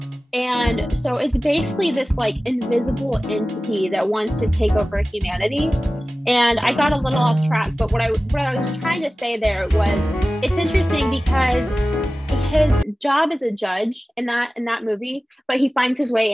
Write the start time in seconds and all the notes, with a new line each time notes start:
Already playing: C#3
0.01 closed hi-hat
0.12 closed hi-hat
0.38 closed hi-hat
0.54 E3 G#3 B3 C#4 D#4
0.64 D#3, closed hi-hat
0.80 C#3
0.90 B2, closed hi-hat
1.16 closed hi-hat
1.33 C#3
1.42 closed hi-hat
1.57 A2 F#3 G#3 A3 C#4 E4, closed hi-hat
1.68 closed hi-hat
1.94 closed hi-hat
2.10 C#3
2.19 closed hi-hat
2.36 A2
2.46 closed hi-hat
2.61 F#3 G#3 A3 C#4 E4, closed hi-hat
2.72 closed hi-hat
2.88 C#3
2.97 closed hi-hat
3.12 A2, closed hi-hat
3.23 E3 G#3 B3 C#4 D#4, closed hi-hat
3.49 closed hi-hat
3.64 closed hi-hat
3.75 closed hi-hat
4.01 closed hi-hat
4.16 closed hi-hat
4.27 B2 E3 G#3 B3 C#4 D#4, closed hi-hat
4.38 G#2
4.47 E2
4.53 C#2, closed hi-hat
4.68 D#2 E3 G#3 B3 C#4 F#4, closed hi-hat
4.79 E2, closed hi-hat
4.95 C#2
5.05 closed hi-hat
5.21 G#2, closed hi-hat
5.31 A2, closed hi-hat
5.57 B2 G3 A3 B3 C#4 E4, closed hi-hat
5.72 B2, closed hi-hat
5.83 C#3, closed hi-hat
6.08 closed hi-hat
6.34 closed hi-hat
6.51 G#2
6.60 B2, closed hi-hat
6.75 F#3 G#3 B3 C4 D#4
6.85 C3, closed hi-hat
7.02 C3
7.11 D#3 F#3 G#3 B3 C4 D#4, closed hi-hat
7.26 closed hi-hat
7.37 closed hi-hat
7.63 C#3, closed hi-hat
7.78 A#2, closed hi-hat
7.88 B2, closed hi-hat
8.05 D#2
8.14 G#2, closed hi-hat
8.29 C3, closed hi-hat
8.40 closed hi-hat
8.56 F#3 G#3 B3 C4 D#4
8.67 closed hi-hat
8.81 F#3 G#3 B3 C4 F#4, closed hi-hat
8.92 closed hi-hat
9.18 closed hi-hat
9.33 closed hi-hat
9.44 C#2, kick, ride
9.70 D#2 E3 E4, kick, hi-hat pedal, ride
9.86 D#3 E3 G#3 B3 C#4 D#4, snare, ride
9.97 E2
10.06 C#2
10.12 B1 F#3 F#4
10.22 G#2 G#3 G#4, kick, hi-hat pedal, ride
10.48 F#2 F#3 F#4, kick, ride
10.64 E3 E4, snare
10.74 F2, kick, hi-hat pedal, ride
10.89 F#3 G#3 A3 C#4 E4 G#4, ride
11.00 E2 A3 A4, kick, ride
11.26 D#2 F#3 A3 C#4 E4 F#4, kick, hi-hat pedal, ride
11.41 ride
11.52 C#2 E3 E4, kick, ride
11.61 B1
11.67 G#1 G#3 G#4
11.77 B1, kick, hi-hat pedal, ride
11.93 E3 B3 C#4 D#4 G#4, ride
12.03 C#2, kick, ride
12.28 F#1 E3 B3 C#4 D#4 G#4, kick, hi-hat pedal, ride
12.43 ride
12.54 G#1 E3 E4, kick, ride
12.70 E3 G#3 B3 C#4 D#4 G#4, kick, crash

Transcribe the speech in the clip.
And so it's basically this like invisible entity that wants to take over humanity. And I got a little off track, but what I what I was trying to say there was it's interesting because his job as a judge in that in that movie but he finds his way